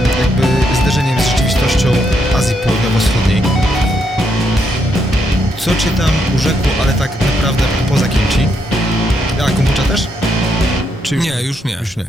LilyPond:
<<
  \new Staff \with { instrumentName = "Lead electric guitar" } { \time 4/4 \key a \mixolydian \tempo 4 = 159 b'8 r8 a''2 fis''8 e''8 | b'2. r4 | r4 b''16 fis''16 b''16 fis''16 fis''4 r4 | r1 |
r1 | r1 | r1 | r1 | }
  \new Staff \with { instrumentName = "Distorted electric guitar" } { \clef bass \time 4/4 \key a \mixolydian <b,, fis, b,>8 <b,, fis,>8 <b,, fis,>8 <cis, gis, cis>8 <b,, fis,>8 r8 <g, d g>8 <b,, fis,>8 | <b,, fis, b,>8 <b,, fis,>8 <b,, fis,>8 <cis, gis, cis>8 <b,, fis,>8 r8 <a, e a>4 | <b,, fis, b,>8 <b,, fis,>8 <b,, fis,>8 <cis, gis, cis>8 <b,, fis,>8 r8 <a, e a>4 | <b,, fis, b,>8 <b,, fis,>8 <b,, fis,>8 <cis, gis, cis>8 <b,, fis,>8 r8 <g, d g>8 <b,, fis,>8 |
<b,, fis, b,>8 <b,, fis,>8 <b,, fis,>8 <cis, gis, cis>8 <b,, fis,>8 r8 <g, d g>8 <b,, fis,>8 | <b,, fis, b,>8 <b,, fis,>8 <b,, fis,>8 <cis, gis, cis>8 <b,, fis,>8 r8 <a, e a>4 | <b,, fis, b,>8 <b,, fis,>8 <b,, fis,>8 <cis, gis, cis>8 <b,, fis,>8 r8 <a, e a>4 | <b,, fis, b,>8 r2. r8 | }
  \new Staff \with { instrumentName = "Distorted electric guitar" } { \clef bass \time 4/4 \key a \mixolydian <b,, fis, b,>8 <b,, fis,>8 <b,, fis,>8 <cis, gis, cis>8 <b,, fis,>8 r8 <g, d g>8 <b,, fis,>8 | <b,, fis, b,>8 <b,, fis,>8 <b,, fis,>8 <cis, gis, cis>8 <b,, fis,>8 r8 <a, e a>4 | <b,, fis, b,>8 <b,, fis,>8 <b,, fis,>8 <cis, gis, cis>8 <b,, fis,>8 r8 <a, e a>4 | <b,, fis, b,>8 <b,, fis,>8 <b,, fis,>8 <cis, gis, cis>8 <b,, fis,>8 r8 <g, d g>8 <b,, fis,>8 |
<b,, fis, b,>8 <b,, fis,>8 <b,, fis,>8 <cis, gis, cis>8 <b,, fis,>8 r8 <g, d g>8 <b,, fis,>8 | <b,, fis, b,>8 <b,, fis,>8 <b,, fis,>8 <cis, gis, cis>8 <b,, fis,>8 r8 <a, e a>4 | <b,, fis, b,>8 <b,, fis,>8 <b,, fis,>8 <cis, gis, cis>8 <b,, fis,>8 r8 <a, e a>4 | <b,, fis, b,>8 r2. r8 | }
  \new Staff \with { instrumentName = "Distorted electric guitar" } { \clef bass \time 4/4 \key a \mixolydian <b,, fis, b,>8 <b,, fis,>8 <b,, fis,>8 <cis, gis, cis>8 <b,, fis,>8 r8 <g, d g>8 <b,, fis,>8 | <b,, fis, b,>8 <b,, fis,>8 <b,, fis,>8 <cis, gis, cis>8 <b,, fis,>8 r8 <a, e a>4 | <b,, fis, b,>8 <b,, fis,>8 <b,, fis,>8 <cis, gis, cis>8 <b,, fis,>8 r8 <a, e a>4 | r1 |
r1 | <b,, fis, b,>8 <b,, fis,>8 <b,, fis,>8 <cis, gis, cis>8 <b,, fis,>8 r8 <a, e a>4 | <b,, fis, b,>8 <b,, fis,>8 <b,, fis,>8 <cis, gis, cis>8 <b,, fis,>8 r8 <a, e a>4 | <b,, fis, b,>8 r2. r8 | }
  \new Staff \with { instrumentName = "Picked electric bass" } { \clef bass \time 4/4 \key a \mixolydian b,,,8 b,,,8 b,,,8 cis,,8 b,,,8 r8 g,,8 b,,,8 | b,,,8 b,,,8 b,,,8 cis,,8 b,,,8 r8 a,,4 | b,,,8 b,,,8 b,,,8 cis,,8 b,,,8 r8 a,,4 | b,,,8 b,,,8 b,,,8 cis,,8 b,,,8 r8 g,,8 b,,,8 |
b,,,8 b,,,8 b,,,8 cis,,8 b,,,8 r8 g,,8 b,,,8 | b,,,8 b,,,8 b,,,8 cis,,8 b,,,8 r8 a,,4 | b,,,8 b,,,8 b,,,8 cis,,8 b,,,8 r8 a,,4 | b,,,8 r2. r8 | }
  \new DrumStaff \with { instrumentName = "Drums" } \drummode { \time 4/4 <cymc bd>8 <cymc bd>8 <cymc sn>8 <cymc bd>16 sn16 <cymc bd>8 cymc8 <cymc sn>8 <cymc bd>8 | <cymc bd>16 sn16 <cymc bd>8 <cymc sn>8 <cymc bd>16 sn16 <cymc bd>8 cymc8 <cymc sn>8 cymc8 | <cymc bd>16 sn16 <cymc bd>8 <cymc sn>8 <cymc bd>8 <cymc bd>8 cymc8 <cymc sn>8 sn8 | <cymc bd>8 cymc8 <cymc sn>8 <cymc bd>8 <cymc bd>8 cymc8 <cymc sn>8 cymc8 |
<cymc bd>8 cymc8 <cymc sn>8 <cymc bd>8 <cymc bd>8 cymc8 <cymc sn>8 cymc8 | <cymc bd>8 cymc8 <cymc sn>8 <cymc bd>16 sn16 <cymc bd>8 cymc8 <cymc sn>8 cymc8 | <cymc bd>8 cymc8 <cymc sn>8 <cymc bd>8 <cymc bd>8 cymc8 <cymc sn>8 sn8 | <cymc bd sn>4 r4 r4 r4 | }
>>